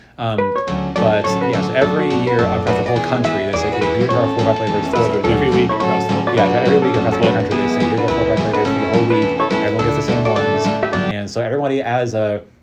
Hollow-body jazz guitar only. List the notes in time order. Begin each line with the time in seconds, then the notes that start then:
0.38 B4
0.56 C#5
0.96 D5
1.24 C#5
1.41 B4
1.53 A4
1.81 A4
1.99 F#4
2.27 B4
2.39 A4
2.68 B4
2.86 D5
3.25 E5
3.54 D5
3.72 B4
3.81 B4
4.09 C#5
4.93 E4 B4
5.24 C#4 A4
5.69 E4 C#5
5.80 F#4 C#5
6.27 F#4 D5
6.37 D4 B4
6.82 C#4 A4
7.12 C#4 A4
7.24 D4 B4
7.52 B3 G#4
7.98 D4 B4
8.08 E4 B4
8.53 D4 B4
8.65 C#4 A4
9.10 D4 B4
9.40 E4 C#5
9.51 E4 B4
9.79 D4 A4
10.25 F#4 D5
10.36 A4 D5
10.83 G4 E5
10.93 F#4 D5